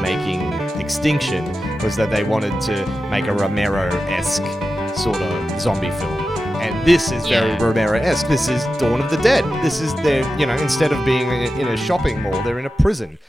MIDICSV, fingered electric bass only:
0, 0, Header, 1, 2, 480
1, 0, Start_track
1, 0, Key_signature, 1, "major"
1, 0, Tempo, 351083
1, 2462, Time_signature, 12, 3, 24, 8
1, 17916, End_track
2, 0, Start_track
2, 0, Title_t, "Fingered electric bass"
2, 0, Program_c, 0, 33
2, 197, Note_on_c, 0, 50, 95
2, 532, Note_off_c, 0, 50, 0
2, 557, Note_on_c, 0, 38, 107
2, 779, Note_off_c, 0, 38, 0
2, 816, Note_on_c, 0, 50, 88
2, 915, Note_off_c, 0, 50, 0
2, 1052, Note_on_c, 0, 38, 103
2, 1380, Note_off_c, 0, 38, 0
2, 1410, Note_on_c, 0, 50, 96
2, 1624, Note_off_c, 0, 50, 0
2, 1657, Note_on_c, 0, 48, 93
2, 1868, Note_off_c, 0, 48, 0
2, 2022, Note_on_c, 0, 42, 86
2, 2230, Note_off_c, 0, 42, 0
2, 2252, Note_on_c, 0, 38, 99
2, 2465, Note_off_c, 0, 38, 0
2, 2471, Note_on_c, 0, 36, 102
2, 2694, Note_off_c, 0, 36, 0
2, 2831, Note_on_c, 0, 36, 92
2, 2940, Note_off_c, 0, 36, 0
2, 3076, Note_on_c, 0, 48, 86
2, 3410, Note_off_c, 0, 48, 0
2, 3433, Note_on_c, 0, 36, 110
2, 3654, Note_off_c, 0, 36, 0
2, 3675, Note_on_c, 0, 48, 88
2, 3782, Note_off_c, 0, 48, 0
2, 3914, Note_on_c, 0, 36, 106
2, 4248, Note_off_c, 0, 36, 0
2, 4276, Note_on_c, 0, 48, 97
2, 4496, Note_off_c, 0, 48, 0
2, 4508, Note_on_c, 0, 45, 88
2, 4731, Note_off_c, 0, 45, 0
2, 4873, Note_on_c, 0, 38, 92
2, 5094, Note_off_c, 0, 38, 0
2, 5102, Note_on_c, 0, 32, 94
2, 5328, Note_off_c, 0, 32, 0
2, 5364, Note_on_c, 0, 31, 102
2, 5580, Note_off_c, 0, 31, 0
2, 5727, Note_on_c, 0, 31, 96
2, 5827, Note_off_c, 0, 31, 0
2, 5958, Note_on_c, 0, 43, 88
2, 6290, Note_off_c, 0, 43, 0
2, 6322, Note_on_c, 0, 31, 103
2, 6539, Note_off_c, 0, 31, 0
2, 6562, Note_on_c, 0, 43, 89
2, 6665, Note_off_c, 0, 43, 0
2, 6789, Note_on_c, 0, 31, 109
2, 7126, Note_off_c, 0, 31, 0
2, 7149, Note_on_c, 0, 43, 96
2, 7372, Note_off_c, 0, 43, 0
2, 7395, Note_on_c, 0, 40, 91
2, 7615, Note_off_c, 0, 40, 0
2, 7757, Note_on_c, 0, 33, 90
2, 7976, Note_off_c, 0, 33, 0
2, 7991, Note_on_c, 0, 31, 97
2, 8214, Note_off_c, 0, 31, 0
2, 8235, Note_on_c, 0, 31, 102
2, 8456, Note_off_c, 0, 31, 0
2, 8582, Note_on_c, 0, 31, 92
2, 8696, Note_off_c, 0, 31, 0
2, 8819, Note_on_c, 0, 43, 87
2, 9161, Note_off_c, 0, 43, 0
2, 9177, Note_on_c, 0, 31, 107
2, 9407, Note_off_c, 0, 31, 0
2, 9428, Note_on_c, 0, 43, 86
2, 9539, Note_off_c, 0, 43, 0
2, 9663, Note_on_c, 0, 31, 101
2, 10004, Note_off_c, 0, 31, 0
2, 10016, Note_on_c, 0, 43, 97
2, 10247, Note_off_c, 0, 43, 0
2, 10262, Note_on_c, 0, 40, 93
2, 10490, Note_off_c, 0, 40, 0
2, 10644, Note_on_c, 0, 33, 91
2, 10862, Note_off_c, 0, 33, 0
2, 10874, Note_on_c, 0, 36, 98
2, 11097, Note_off_c, 0, 36, 0
2, 11116, Note_on_c, 0, 38, 103
2, 11338, Note_off_c, 0, 38, 0
2, 11471, Note_on_c, 0, 38, 96
2, 11582, Note_off_c, 0, 38, 0
2, 11708, Note_on_c, 0, 50, 90
2, 12048, Note_off_c, 0, 50, 0
2, 12065, Note_on_c, 0, 38, 105
2, 12293, Note_off_c, 0, 38, 0
2, 12327, Note_on_c, 0, 50, 85
2, 12431, Note_off_c, 0, 50, 0
2, 12560, Note_on_c, 0, 38, 108
2, 12895, Note_off_c, 0, 38, 0
2, 12923, Note_on_c, 0, 50, 98
2, 13143, Note_off_c, 0, 50, 0
2, 13157, Note_on_c, 0, 48, 92
2, 13380, Note_off_c, 0, 48, 0
2, 13522, Note_on_c, 0, 42, 87
2, 13742, Note_off_c, 0, 42, 0
2, 13774, Note_on_c, 0, 38, 101
2, 13989, Note_off_c, 0, 38, 0
2, 14004, Note_on_c, 0, 36, 106
2, 14224, Note_off_c, 0, 36, 0
2, 14362, Note_on_c, 0, 36, 97
2, 14469, Note_off_c, 0, 36, 0
2, 14606, Note_on_c, 0, 48, 88
2, 14938, Note_off_c, 0, 48, 0
2, 14957, Note_on_c, 0, 36, 108
2, 15180, Note_off_c, 0, 36, 0
2, 15197, Note_on_c, 0, 48, 88
2, 15307, Note_off_c, 0, 48, 0
2, 15453, Note_on_c, 0, 36, 97
2, 15782, Note_off_c, 0, 36, 0
2, 15795, Note_on_c, 0, 48, 90
2, 16019, Note_off_c, 0, 48, 0
2, 16063, Note_on_c, 0, 45, 90
2, 16274, Note_off_c, 0, 45, 0
2, 16406, Note_on_c, 0, 38, 91
2, 16625, Note_off_c, 0, 38, 0
2, 16640, Note_on_c, 0, 36, 99
2, 16862, Note_off_c, 0, 36, 0
2, 16885, Note_on_c, 0, 31, 96
2, 17100, Note_off_c, 0, 31, 0
2, 17916, End_track
0, 0, End_of_file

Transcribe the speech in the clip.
making extinction was that they wanted to make a romero-esque sort of zombie film and this is very Yeah. romero-esque this is dawn of the dead this is their you know instead of being in a, in a shopping mall they're in a prison